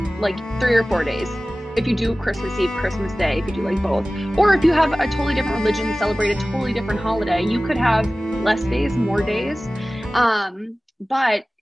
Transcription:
Already playing: steel-string acoustic guitar E3 B3 C4
0.05 upright bass D2, steel-string acoustic guitar D3 F#4, cello F#3
0.35 cello A3
0.50 upright bass B1
0.62 steel-string acoustic guitar F#3
0.91 upright bass A1, steel-string acoustic guitar A3, cello B3
1.19 steel-string acoustic guitar D3
1.48 upright bass D2, steel-string acoustic guitar B3
1.76 upright bass B1, steel-string acoustic guitar F#3
2.05 upright bass G1, steel-string acoustic guitar G2
2.34 steel-string acoustic guitar G2 G4, cello B3
2.78 upright bass F#1
2.91 steel-string acoustic guitar G3, cello A3
3.19 upright bass G1, steel-string acoustic guitar B3
3.48 upright bass D2, steel-string acoustic guitar G2, cello G3
3.76 upright bass D2, steel-string acoustic guitar D4
4.05 upright bass G1, steel-string acoustic guitar G3, cello G3
4.34 upright bass A1, cello A3, steel-string acoustic guitar G4
4.62 upright bass G1, steel-string acoustic guitar G2 G4, cello B3
4.92 cello D4
5.07 upright bass B1
5.19 steel-string acoustic guitar G3
5.47 upright bass A1, steel-string acoustic guitar B3
5.76 steel-string acoustic guitar G2
6.05 upright bass G1, steel-string acoustic guitar C4
6.20 steel-string acoustic guitar D4
6.32 upright bass B1, steel-string acoustic guitar G3, cello G3
6.61 upright bass G1, steel-string acoustic guitar G4
6.88 upright bass A1, steel-string acoustic guitar A2 E4, cello E3, grand piano A3 C4, kick
6.92 grand piano B4
7.20 cello F#3
7.34 upright bass B1
7.47 steel-string acoustic guitar E3
7.75 upright bass C2, cello G3, steel-string acoustic guitar C4
8.04 upright bass E2, steel-string acoustic guitar A2, cello A3, kick
8.31 upright bass A1, grand piano A3 C4 A4, steel-string acoustic guitar B3
8.61 upright bass B1, steel-string acoustic guitar E3, cello G3
8.90 upright bass B1, steel-string acoustic guitar E4
9.16 upright bass D2, steel-string acoustic guitar D3 F#4, cello F#3, grand piano B3 F#4 D5, kick
9.47 cello A3
9.62 upright bass B1
9.75 steel-string acoustic guitar F#3
10.03 upright bass A1, steel-string acoustic guitar A3, cello B3

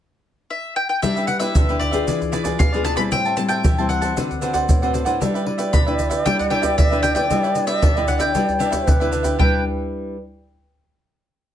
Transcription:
0.50 mandolin E5
0.76 mandolin G5
0.89 mandolin G5
1.02 nylon-string guitar G3 D4 E4 B4, cavaquinho D4 G4 B4 E5, mandolin E5, pandeiro, shaker, surdo
1.16 cavaquinho G4 B4 E5, pandeiro, shaker
1.27 mandolin F#5, muted cavaquinho stroke, pandeiro, shaker
1.40 nylon-string guitar D4 E4 B4, cavaquinho G4 B4 E5, mandolin E5, pandeiro, shaker
1.55 nylon-string guitar D3, cavaquinho D4 G4 B4 E5, pandeiro, shaker, surdo
1.69 nylon-string guitar D4 E4 B4, cavaquinho G4 B4 E5, pandeiro, shaker
1.79 mandolin D5, pandeiro, surdo
1.91 nylon-string guitar D4 F4 G#4, cavaquinho G4 B4 E5, pandeiro, shaker, surdo
2.07 nylon-string guitar E3, cavaquinho E4 G#4 B4 D5, pandeiro, shaker, surdo
2.21 muted cavaquinho stroke, pandeiro, shaker, surdo
2.32 cavaquinho E4 G#4 B4 D5, pandeiro, shaker
2.44 nylon-string guitar D4 F4 G#4, cavaquinho G#4 B4 D5, pandeiro, shaker, surdo
2.59 nylon-string guitar B2, mandolin F5, pandeiro, shaker, surdo
2.72 nylon-string guitar D4 F4 G#4, cavaquinho G#4 B4 D5, pandeiro, shaker
2.83 cavaquinho E4 G#4 B4 D5, mandolin A5, pandeiro, shaker
2.96 nylon-string guitar G3 C4 E4, cavaquinho G#4 B4 D5, mandolin B5, pandeiro, shaker, surdo
3.11 nylon-string guitar A2, cavaquinho G4 C5 E5 A5, mandolin G5, pandeiro, shaker, surdo
3.25 cavaquinho C5 E5 A5, pandeiro, shaker
3.37 nylon-string guitar G3 C4 E4, mandolin A5, muted cavaquinho stroke, pandeiro, shaker
3.48 cavaquinho C5 E5 A5, mandolin G5, pandeiro, shaker
3.64 nylon-string guitar E3, cavaquinho G4 C5 E5 A5, pandeiro, shaker, surdo
3.78 nylon-string guitar G3 C4 E4, cavaquinho C5 E5 A5, pandeiro, shaker
3.89 mandolin F#5, pandeiro, shaker
4.01 cavaquinho C5 E5 A5, pandeiro, shaker, surdo
4.16 nylon-string guitar D3 C4 F#4 B4, cavaquinho D4 C5 D5 F#5, pandeiro, shaker, surdo
4.31 muted cavaquinho stroke, pandeiro, shaker, surdo
4.41 nylon-string guitar C4 F#4 B4, cavaquinho D4 C5 D5 F#5, pandeiro, shaker
4.53 cavaquinho C5 D5 F#5, pandeiro, shaker, surdo
4.69 nylon-string guitar A2, pandeiro, shaker, surdo
4.82 nylon-string guitar C4 F#4 B4, cavaquinho C5 D5 F#5, pandeiro, shaker
4.93 cavaquinho D4 C5 D5 F#5, pandeiro, shaker
5.05 nylon-string guitar D4 E4 B4, cavaquinho C5 D5 F#5, pandeiro, shaker, surdo
5.20 nylon-string guitar G3, cavaquinho D4 G4 B4 E5, shakuhachi D5, pandeiro, shaker, surdo
5.34 cavaquinho G4 B4 E5, pandeiro, shaker
5.46 nylon-string guitar D4 E4 B4, muted cavaquinho stroke, pandeiro
5.58 cavaquinho G4 B4 E5, pandeiro, shaker
5.73 nylon-string guitar D3, cavaquinho D4 G4 B4 E5, mandolin B5, pandeiro, shaker, surdo
5.87 nylon-string guitar D4 E4 B4, cavaquinho G4 B4 E5, pandeiro, shaker
5.99 pandeiro, shaker, surdo
6.10 cavaquinho G4 B4 E5, pandeiro, shaker, surdo
6.24 nylon-string guitar G3 D4 E4 B4, cavaquinho D4 G4 B4 E5, mandolin G5, pandeiro, shaker, surdo
6.38 mandolin F#5, muted cavaquinho stroke, pandeiro, shaker, surdo
6.50 cavaquinho D4 G4 B4 E5, nylon-string guitar D4 E4 B4, mandolin G5, pandeiro
6.62 cavaquinho G4 B4 E5, pandeiro, shaker, surdo
6.78 nylon-string guitar D3, mandolin E5, pandeiro, shaker, surdo
6.91 nylon-string guitar D4 E4 B4, cavaquinho G4 B4 E5, pandeiro, shaker
7.02 cavaquinho D4 G4 B4 E5, mandolin G5, pandeiro, shaker
7.14 nylon-string guitar D4 E4 B4, cavaquinho G4 B4 E5, mandolin G5, pandeiro, shaker, surdo
7.30 nylon-string guitar G3 D4 E4 B4, cavaquinho D4 G4 B4 E5, pandeiro, shaker, surdo
7.43 cavaquinho G4 B4 E5, pandeiro, shaker
7.55 nylon-string guitar D4 E4 B4, muted cavaquinho stroke, pandeiro, shaker
7.67 cavaquinho G4 B4 E5, mandolin E5, pandeiro, shaker
7.82 nylon-string guitar D3, cavaquinho D4 G4 B4 E5, pandeiro, shaker, surdo
7.96 nylon-string guitar D4 E4 B4, cavaquinho G4 B4 E5, pandeiro, shaker
8.08 mandolin F#5, pandeiro, shaker, surdo
8.19 cavaquinho G4 B4 E5, mandolin G5, pandeiro, shaker, surdo
8.34 nylon-string guitar G3 D4 E4 B4, cavaquinho D4 G4 B4 E5, pandeiro, shaker, surdo
8.48 muted cavaquinho stroke, pandeiro, shaker, surdo
8.59 cavaquinho D4 G4 B4 E5, nylon-string guitar D4 E4 B4, pandeiro, shaker
8.71 cavaquinho G4 B4 E5, pandeiro, shaker, surdo
8.87 nylon-string guitar D3, shakuhachi B4, pandeiro, shaker, surdo
9.00 nylon-string guitar D4 E4 B4, cavaquinho G4 B4 E5, pandeiro, shaker
9.11 cavaquinho D4 G4 B4 E5, pandeiro, shaker
9.23 cavaquinho G4 B4 E5, pandeiro, shaker, surdo
9.38 nylon-string guitar G3 D4 E4 B4, cavaquinho D4 G4 B4 E5, shakuhachi B4, mandolin G5, surdo

